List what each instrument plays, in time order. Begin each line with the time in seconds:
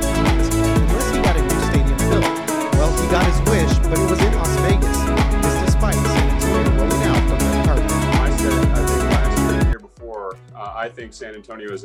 Already playing: synth stab A2 E3 A3, string section C#3 A3 C#4 E4, analog synth lead E4
0.02 detuned saw bass A1, synth pluck C#5 C#6, open hi-hat, shaker
0.15 detuned saw bass A1, synth pluck E4 E5, shaker
0.27 analog synth lead E4, synth pluck B4 B5, kick, clap, shaker
0.39 detuned saw bass A1, cross-stick, shaker
0.51 detuned saw bass A1, analog synth lead E4, synth pluck E4 E5, open hi-hat, shaker
0.64 detuned saw bass A1, synth pluck C#5 C#6, open hi-hat, shaker
0.76 synth stab A2 E3 A3, synth pluck E4 E5, kick, cross-stick, shaker
0.88 detuned saw bass A1, analog synth lead F#4, clap, open hi-hat, shaker
1.01 detuned saw bass A1, synth pluck B4 B5, open hi-hat, shaker
1.13 detuned saw bass E1, synth pluck E4 E5, shaker
1.25 synth pluck C#5 C#6, kick, cross-stick, clap, shaker
1.38 detuned saw bass A1, analog synth lead F#4, shaker
1.50 detuned saw bass A1, synth stab A2 E3 A3, synth pluck E4 E5, open hi-hat, shaker
1.62 detuned saw bass A1, synth pluck A5 A6, cross-stick, shaker
1.74 synth pluck E4 E5, kick, shaker
1.87 detuned saw bass A1, shaker
1.99 detuned saw bass A1, synth stab A2 E3 A3, synth pluck C#5 C#6, open hi-hat, shaker
2.11 detuned saw bass A1, synth pluck E4 E5, analog synth lead E4, cross-stick, shaker
2.24 synth pluck B4 B5, clap, shaker
2.36 shaker
2.48 analog synth lead D#4, synth pluck E4 E5, cross-stick, open hi-hat, shaker
2.61 synth pluck C#5 C#6, shaker
2.73 synth stab C#3 G#3 C#4, string section C#3 G#3 B3 E4, synth pluck E4 E5, analog synth lead F#4, kick, crash, shaker
2.85 detuned saw bass C#2, shaker
2.97 detuned saw bass C#2, synth pluck B4 B5, open hi-hat, shaker
3.10 detuned saw bass B1, synth pluck E4 E5, analog synth lead F#4, cross-stick, shaker
3.22 synth pluck C#5 C#6, kick, clap, shaker
3.34 detuned saw bass C#2, shaker
3.46 detuned saw bass C#2, synth stab C#3 G#3 C#4, synth pluck E4 E5, cross-stick, open hi-hat, shaker
3.59 detuned saw bass C#2, synth pluck G#5 G#6, shaker
3.71 synth pluck E4 E5, kick, shaker
3.83 detuned saw bass C#2, analog synth lead E4, shaker
3.96 detuned saw bass C#2, synth pluck C#5 C#6, cross-stick, open hi-hat, shaker
4.08 detuned saw bass C#2, synth pluck E4 E5, shaker
4.20 analog synth lead F#4, synth pluck B4 B5, kick, clap, shaker
4.33 detuned saw bass C#2, cross-stick, shaker
4.45 detuned saw bass C#2, synth pluck E4 E5, analog synth lead F#4, open hi-hat, shaker
4.57 detuned saw bass C#2, synth pluck C#5 C#6, open hi-hat, shaker
4.69 synth stab C#3 G#3 C#4, synth pluck E4 E5, kick, shaker
4.82 detuned saw bass C#2, analog synth lead G#4, cross-stick, open hi-hat, shaker
4.94 detuned saw bass C#2, synth pluck B4 B5, open hi-hat, shaker
5.06 detuned saw bass B1, synth pluck E4 E5, shaker
5.19 synth pluck C#5 C#6, kick, cross-stick, clap, shaker
5.31 detuned saw bass C#2, analog synth lead G#4, shaker
5.43 detuned saw bass C#2, synth stab C#3 G#3 C#4, synth pluck E4 E5, open hi-hat, shaker
5.56 detuned saw bass C#2, synth pluck G#5 G#6, shaker
5.68 synth pluck E4 E5, kick, cross-stick, shaker
5.80 detuned saw bass C#2, shaker
5.92 detuned saw bass C#2, synth pluck C#5 C#6, open hi-hat, shaker
6.05 detuned saw bass C#2, synth pluck E4 E5, analog synth lead G#4, cross-stick, shaker
6.17 synth pluck B4 B5, kick, clap, shaker
6.29 detuned saw bass C#2, shaker
6.42 detuned saw bass C#2, synth pluck E4 E5, analog synth lead A4, open hi-hat, shaker
6.54 detuned saw bass C#2, synth pluck C#5 C#6, cross-stick, shaker
6.66 synth stab C#3 G#3 C#4, synth pluck E4 E5, analog synth lead E4, kick, shaker
6.79 detuned saw bass C#2, shaker
6.91 detuned saw bass C#2, synth pluck B4 B5, cross-stick, open hi-hat, shaker
7.03 detuned saw bass B1, synth pluck E4 E5, analog synth lead E4, shaker
7.15 synth pluck C#5 C#6, kick, clap, shaker
7.28 detuned saw bass C#2, shaker
7.40 detuned saw bass C#2, synth stab C#3 G#3 C#4, synth pluck E4 E5, cross-stick, open hi-hat, shaker
7.52 detuned saw bass C#2, synth pluck G#5 G#6, shaker
7.64 synth pluck E4 E5, kick, shaker
7.77 detuned saw bass C#2, analog synth lead D#4, cross-stick, shaker
7.89 detuned saw bass C#2, synth pluck C#5 C#6, open hi-hat, shaker
8.02 detuned saw bass C#2, synth pluck E4 E5, shaker
8.14 analog synth lead E4, synth pluck B4 B5, kick, clap, shaker
8.26 detuned saw bass C#2, cross-stick, shaker
8.38 detuned saw bass C#2, synth pluck E4 E5, analog synth lead E4, open hi-hat, shaker
8.51 detuned saw bass C#2, synth pluck C#5 C#6, open hi-hat, shaker
8.63 synth stab C#3 G#3 C#4, synth pluck E4 E5, kick, cross-stick, shaker
8.75 detuned saw bass C#2, analog synth lead F#4, open hi-hat, shaker
8.87 detuned saw bass C#2, synth pluck B4 B5, open hi-hat, shaker
9.00 detuned saw bass B1, synth pluck E4 E5, shaker
9.12 synth pluck C#5 C#6, kick, cross-stick, clap, shaker
9.24 detuned saw bass C#2, analog synth lead F#4, shaker
9.37 detuned saw bass C#2, synth stab C#3 G#3 C#4, synth pluck E4 E5, open hi-hat, shaker
9.49 detuned saw bass C#2, synth pluck G#5 G#6, cross-stick, shaker
9.61 synth pluck E4 E5, kick, shaker